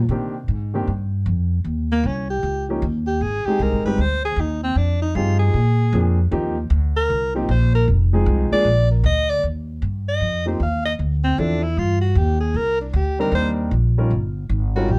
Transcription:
0.09 upright bass C3, grand piano D#3 A#3 C4 D4 G4
0.48 upright bass G#2
0.74 grand piano D#3 A#3 C4 D4 G4
0.87 upright bass G2
1.26 upright bass F2
1.64 upright bass D#2
1.92 alto saxophone A#3
2.04 upright bass C2, alto saxophone C#4
2.30 alto saxophone G4
2.43 upright bass C#2
2.69 grand piano F3 A#3 C#4 D#4 G4
2.82 upright bass D#2
3.07 alto saxophone G4
3.21 upright bass G#1, alto saxophone G#4
3.46 grand piano G#3 C4 D#4 G4 G#4, alto saxophone G4, muted upright bass stroke
3.59 upright bass C2, alto saxophone A#4
3.72 upright bass G#1
3.85 upright bass G1, grand piano G3 G#3 C4 D#4 G4, alto saxophone B4
3.98 upright bass D2, alto saxophone C5
4.25 alto saxophone G#4
4.36 upright bass D#2, alto saxophone D#4
4.63 alto saxophone C4
4.75 upright bass F2, alto saxophone D4
5.01 alto saxophone D#4
5.15 upright bass G2, grand piano F3 C4 D#4 G4 G#4, alto saxophone F4
5.39 alto saxophone G#4
5.54 upright bass A#2
5.92 upright bass F2, grand piano F3 A#3 C4 D4 G#4
6.31 upright bass D#2, grand piano F3 A#3 C4 D#4 G4
6.70 upright bass D2
6.96 alto saxophone A#4
7.10 upright bass C2
7.35 grand piano F3 A#3 C4 D#4 G4, alto saxophone G4
7.49 upright bass A#1, alto saxophone C5
7.75 alto saxophone A#4
7.88 upright bass F1
8.13 grand piano F3 G#3 C4 D#4 G#4
8.26 upright bass C2
8.51 grand piano F3 G#3 A#3 D4 G#4, alto saxophone D5, muted upright bass stroke
8.64 upright bass A#1
8.91 alto saxophone A#4
9.04 upright bass D2, alto saxophone D#5
9.30 alto saxophone D5
9.43 upright bass D#2
9.82 upright bass G2
10.08 alto saxophone D#5
10.20 upright bass F2
10.46 grand piano F3 A#3 C4 D#4 G4, alto saxophone C5
10.60 upright bass D#2, alto saxophone F5
10.85 alto saxophone D#5
10.99 upright bass D2
11.24 alto saxophone C4
11.38 upright bass E2, grand piano F3 C4 D4 E4 A4, alto saxophone D4
11.63 alto saxophone E4
11.77 upright bass G2, alto saxophone F4
12.01 alto saxophone F#4
12.15 upright bass D#2, alto saxophone G4
12.40 alto saxophone G#4
12.54 upright bass C2, alto saxophone A#4
12.81 alto saxophone D4
12.93 upright bass D2, alto saxophone G4
13.19 grand piano G3 C4 D4 D#4 A#4, alto saxophone A#4
13.32 upright bass D#2, alto saxophone C5
13.71 upright bass A#1
13.98 grand piano G3 C#4 D#4 F4 A#4
14.10 upright bass G1
14.49 upright bass G#1
14.75 grand piano G3 C#4 D#4 F4 A#4, alto saxophone F#4
14.88 upright bass A#1, alto saxophone G4

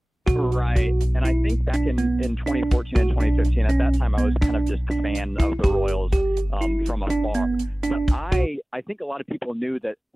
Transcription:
0.27 upright bass B1, tine electric piano F#4, kick, closed hi-hat
0.52 closed hi-hat
0.76 tine electric piano F#4, kick, closed hi-hat
1.01 closed hi-hat
1.25 tine electric piano E4, closed hi-hat
1.49 closed hi-hat
1.74 tine electric piano D4, closed hi-hat
1.98 tine electric piano B3, closed hi-hat
2.23 closed hi-hat
2.46 tine electric piano D4, closed hi-hat
2.71 kick, closed hi-hat
2.95 upright bass B1, tine electric piano F#4, kick, closed hi-hat
3.20 tine electric piano D4, closed hi-hat
3.45 closed hi-hat
3.69 tine electric piano C#4, closed hi-hat
3.93 closed hi-hat
4.18 tine electric piano B3, closed hi-hat
4.42 tine electric piano D4, kick, closed hi-hat
4.66 closed hi-hat
4.91 tine electric piano D4, closed hi-hat
5.15 closed hi-hat
5.39 tine electric piano E4, kick, closed hi-hat
5.64 upright bass G1, tine electric piano G4, kick, closed hi-hat
5.88 closed hi-hat
6.12 tine electric piano G4, kick, closed hi-hat
6.37 closed hi-hat
6.61 tine electric piano E4, closed hi-hat
6.86 closed hi-hat
7.10 tine electric piano D4, closed hi-hat
7.34 tine electric piano B3, closed hi-hat
7.59 closed hi-hat
7.83 tine electric piano D4, closed hi-hat
8.08 kick, closed hi-hat
8.32 upright bass B1, tine electric piano F#4, kick, closed hi-hat

